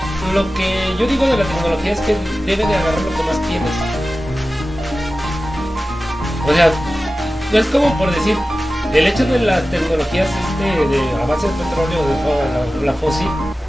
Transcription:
0.02 D#2 C6
0.22 A#5
0.36 G3 A#3 D#4 D6
0.55 C6
0.66 A#2
0.86 D6
1.00 G3 A#3 D#4 C6
1.19 A#5
1.32 D#2 C6
1.51 D#5 G5 A#5
1.65 G3 C#4 D#4
1.84 G#5
1.97 G#2 C5 D#5 G5
2.30 G#3 C4 D#4
2.63 D#2 D#5 G5 A#5
2.83 D6
2.95 G3 A#3 D#4 C6
3.16 A#5
3.30 G#2 G#3 C4 D#4 D#5 A#5
3.50 G#5
3.61 A#2 F3 A#3 D4 G5
3.81 F5
3.93 D#2 G4 A#4 D#5
4.27 C2 C3
4.59 D#2 D#3
4.78 D5 F5
4.91 D2 D3 D#5 G#5
5.11 G5 A#5
5.24 D#2 G#5 C6
5.44 G5 A#5
5.57 G3 A#3 D#4 A#5 D6
5.75 G#5 C6
5.89 A#2 C6 D#6
6.09 A#5 D6
6.20 E1 E2 G#5 C6
6.41 G5 A#5
6.52 D#2 G#5 C6
6.73 G5 A#5
6.86 G3 C#4 D#4
7.06 F5 G#5
7.18 G#2 D#5 G5
7.52 G#3 C4 D#4
7.84 D#2 G5 A#5
8.04 A#5 D6
8.17 G3 A#3 D#4 G#5 C6
8.37 G5 A#5
8.50 G#2 G#5 D6
8.70 G#5 C6
8.83 G#3 C4 D#4 D#5 G#5
9.02 D#5 G5
9.14 A#1 A#2 D5 F5
9.47 F1 F2
9.80 F3 A#3 D4
9.99 D5 F5
10.11 A#1 A#2 F5 G#5
10.32 G5 A#5
10.43 D#2 G3 G#5 C6
10.65 G5 A#5
10.78 F2 G#3 A#5 D6
10.98 G#5 C6
11.11 G2 A#3
11.31 A#5 D6
11.44 F2 G#3 G#5 C6
11.63 G5 A#5
11.76 D#2 G#5 C6
11.97 G5 A#5
12.09 G3 C#4 D#4 D#5 G5
12.29 F5 G#5
12.41 G#2 D#5 G5
12.73 G#3 C4 D#4
13.07 D#2 G5 A#5
13.26 A#5 D6
13.39 G3 A#3 D#4 G#5 C6

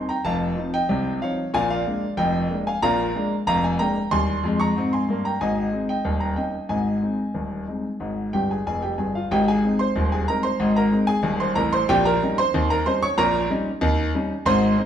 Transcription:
Already playing: D#3 C4 D#4
0.09 G5 A#5
0.25 F1 F2 F5 A5
0.56 F3 C4 D#4
0.74 D#5 G5
0.89 C2 C3
1.22 F3 C4 D#4 C#5 F5
1.54 A#1 A#2 F5 G#5
1.70 D5 F5
1.86 G#3 A#3 D4
2.17 F1 F2 D#5 G5
2.50 G#3 A#3 D4
2.67 F5 G#5
2.82 A#1 A#2 F5 A#5
3.15 G#3 A#3 D4
3.47 F1 F2 F5 A#5
3.64 F5 G#5
3.79 G#3 A#3 D4 G5 A#5
4.11 D#2 G3 G#5 C6
4.43 F2 G#3
4.60 A#5 C#6
4.76 G#2 C4
4.93 G#5 C6
5.08 G2 A#3
5.25 G5 A#5
5.41 G#1 G#2 D#5 G#5
5.73 G#3 C4 D#4
5.89 D#5 G5
6.05 D#1 D#2
6.20 G5 A#5
6.36 A#3 C#4 D#4 D#5 G5
6.69 G#1 G#2 D#5 G#5
7.02 G#3 C4 D#4
7.34 D#1 D#2
7.68 G#3 C4 D#4
8.00 G#1 G#2
8.33 G1 G2 G4 G5
8.51 G#4 G#5
8.66 F1 F2 G#4 G#5
8.82 G4 G5
8.98 G1 G2 G#4 G#5
9.15 F4 F5
9.31 G#1 G#2 G4 G5
9.48 G#4 G#5
9.64 G#3 C4 D#4
9.79 C5 C6
9.96 D#1 D#2
10.12 G#4 G#5
10.28 G#3 C4 D#4 A#4 A#5
10.43 C5 C6
10.60 G#1 G#2
10.76 A#4 A#5
10.92 G#3 C4 D#4
11.07 G#4 G#5
11.23 D#1 D#2
11.40 C5 C6
11.55 A1 A2 A#4 A#5
11.73 C5 C6
11.89 A#1 A#2 G4 G5
12.05 A#4 A#5
12.22 G3 C#4 D#4
12.38 C5 C6
12.54 D#2 D#3
12.70 A#4 A#5
12.86 G3 C#4 D#4 C5 C6
13.03 C#5 C#6
13.18 A#1 A#2 A#4 A#5
13.50 G3 C#4 D#4
13.81 D#2 D#3
14.15 G3 C#4 D#4
14.45 G#1 G#2 C5 C6
14.78 G#3 C4 D#4

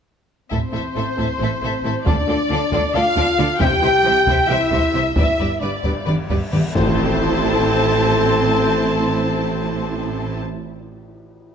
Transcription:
0.49 A1 A2 A3 C4 E4 A4 C5 E5, taiko
0.54 C5
0.72 A1 A2 A3 E4 A4 E5
0.95 A1 A2 A3 E4 A4 E5
1.17 A1 A2 A3 E4 A4 E5, taiko
1.39 A1 A2 A3 E4 A4 E5
1.62 A1 A2 A3 E4 A4 E5
1.84 A1 A2 A3 E4 A4 E5
2.05 D2 D3 A3 D4 F4 A4 D5, taiko
2.27 D2 D3 A3 F4 A4 D5
2.50 D2 D3 A3 F4 A4 D5
2.71 D2 D3 A3 F4 A4 D5, taiko
2.94 D2 D3 A3 F4 A4 D5 F5
3.16 D2 D3 A3 F4 A4 D5, taiko
3.38 D2 D3 A3 F4 A4 D5
3.58 C2 E3 G4 C5 E5 G5, taiko
3.62 C3
3.81 C2 C3 E3 G4 C5 E5
4.04 C2 C3 E3 G4 C5 E5
4.26 C2 C3 E3 G4 C5 E5, taiko
4.48 C2 C3 E3 E4 G4 C5 E5
4.70 C2 C3 E3 G4 C5 E5, taiko
4.92 C2 C3 E3 G4 C5 E5
5.15 G1 G2 G3 E4 G4 B4 D5 E5, taiko, reverse cymbal
5.39 G1 G2 G3 G4 B4 D5
5.60 G1 G2 G3 D4 G4 B4 D5
5.84 G1 G2 G3 G4 B4 D5, taiko
6.06 G1 G2 G3 G4 B4 D5, taiko mid
6.29 G1 G2 G3 G4 B4 D5, taiko
6.52 G1 G2 G3 G4 B4 D5, taiko mid
6.75 A1 A2 C4 E4 A4 C5 A5, taiko low, tam-tam, impact

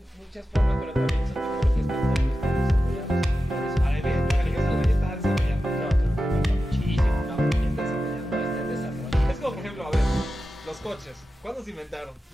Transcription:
0.55 C2 C3 G3 C4 E4 G4 B4, kick
0.95 C3 G3 C4 E4 B4
1.09 C2, finger snap, kick
1.35 G3 C4 E4 B4
1.63 kick
1.76 D2
1.89 G3 C4 E4 B4
2.03 C2
2.16 C3, finger snap, kick
2.42 F1 F3 G3 C4 F4 C5
2.56 C2
2.70 F1, kick
3.10 F2 G3 C4 F4 C5
3.23 F1, finger snap, kick
3.50 G3 C4 F4 C5
3.77 G1, kick
4.04 E1 G3 C4 F4 C5 G5
4.30 F5, finger snap, kick
4.44 F1
4.57 G1 F3 G3 D4 F4 C5
4.71 D2
4.84 G1, kick
5.24 G2 G3 D4 F4 C5
5.37 G1, finger snap, kick
5.64 G3 D4 F4 C5
5.91 kick
6.05 A1
6.17 G3 D4 F4 A4
6.31 G1
6.45 G2, finger snap, kick
6.72 C2
6.85 A1
6.98 D2 A3 D4 F4 C5, kick
7.38 D3 A3 D4 F4 C5
7.52 D2, finger snap, kick
7.78 A3 D4 F4 C5
8.32 A3 D4 F4 C5
9.13 C2 G3 C4 E4 B4, kick, snare
9.93 C2 G3 C4 E4 B4, kick, crash

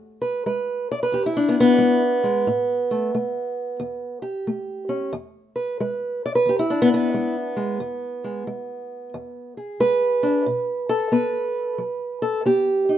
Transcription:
Already playing: E2
0.22 B4
0.46 G#3 B4
0.92 D5
1.03 B4
1.12 E2 G4
1.26 E4
1.37 D4
1.49 B3
1.60 B3
1.78 G#3
2.24 G#3
2.47 A2
2.91 A3
3.15 A3
3.80 E2
4.22 G4
4.47 A3
4.89 C#4
5.13 E2
5.56 B4
5.80 G#3 B4
6.26 D5
6.35 B4
6.46 E2 G4
6.59 E4
6.70 D4
6.82 B3
6.94 B3
7.14 G#3
7.57 G#3
7.80 E2
8.24 G#3
8.47 G#3
9.14 E2
9.57 G#4
9.80 G#3 B4
10.23 D4
10.46 B2
10.89 A4
11.12 B3 B4
11.78 F#3
12.22 A4
12.46 B3 G4
12.89 D#4

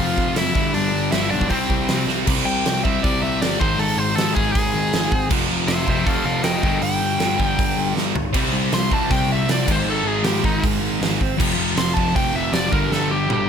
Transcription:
Already playing: F2 C3 F3 C4
0.00 F1 C3 F3 F4 F5
0.18 F1, kick
0.36 F#1 E4 E5, snare, open hi-hat
0.54 G1 G2 D3 G3, kick
0.74 G1 D4 D5, open hi-hat
0.94 G1
1.12 G1 G2 D3 G3 E4 E5, snare, open hi-hat
1.30 B1 D3 G3 D4 D5
1.35 G2
1.41 kick
1.49 C2 C3 G3 C4 C5, kick, open hi-hat
1.70 C2, kick
1.88 C2, snare, open hi-hat
2.07 C2 C3 G3 C4, snare
2.27 C2 C3 G3 C4, kick, crash
2.45 C2 G5
2.66 C2, snare, open hi-hat
2.84 C2 C3 G3 C4 E5, kick
3.01 C2 C3 G3 D5, kick, open hi-hat
3.06 C4
3.22 C2 E5
3.41 G1 D5, snare, open hi-hat
3.59 G#1 G#2 D#3 G#3 C5, kick
3.79 G#1 A4, open hi-hat
3.97 G#1 C5
4.15 G#1 G#2 D#3 G#3 A4, snare, open hi-hat
4.33 G#1 D#3 G#3 G#4, kick
4.37 G#2
4.53 G#1 G#4, kick, open hi-hat
4.74 G#1
4.93 G#1, snare, open hi-hat
5.12 G#1, kick
5.30 F1 F2 C3 F3, kick, crash
5.51 F1
5.68 F1 C5 E5, snare, open hi-hat
5.87 F1 F2 C3 F3 C5 E5, kick
6.05 F1 F2 C3 F3 A4 F5, kick, open hi-hat
6.25 F1 A4 F5
6.43 F1 D#5 G5, snare, open hi-hat
6.62 G1 G2 D3 G3 D#5 G5, kick
6.82 G1 G5, open hi-hat
7.01 G1
7.19 G1 G2 D3 G3, snare, open hi-hat
7.37 G1 D3 G3, kick
7.41 G2
7.59 G1, kick, open hi-hat
7.77 G1
7.94 G1, snare
8.15 G1, floor tom
8.33 C2 C3 G3 C4, kick, open hi-hat, crash
8.53 C2
8.71 C2 C6, snare, open hi-hat
8.91 C2 C3 G3 C4 A5, kick
9.10 C2 C3 G3 C4 G5, kick, open hi-hat
9.28 C2
9.32 E5
9.47 C2 D5, snare, open hi-hat
9.65 G#1 G#2 D#3 G#3, kick, crash
9.72 C5
9.85 G#1
9.90 A4
10.04 G#1 G#4
10.23 G#1 G#2 G4, snare, open hi-hat
10.27 D#3 G#3
10.42 G#1 G#2 D#3 G#3 D#4, kick
10.64 G#1, kick, open hi-hat
10.81 G#1
11.00 G#1 G#2 D#3 G#3, snare, open hi-hat
11.21 G#1, kick
11.38 F1 F2 C3 F3, kick, crash
11.58 F1
11.76 F1 C6, snare, open hi-hat
11.94 F1 C3 F3 A5, kick
11.98 F2
12.12 F1 F2 C3 G5, kick, open hi-hat
12.17 F3
12.34 F1 E5
12.53 F1 D5, snare, open hi-hat
12.71 G1 G2 D3 G3 A#4, kick
12.90 G1 A4, snare
13.11 G1 G4
13.28 G1 G2 D3 G3, high tom
13.33 G4

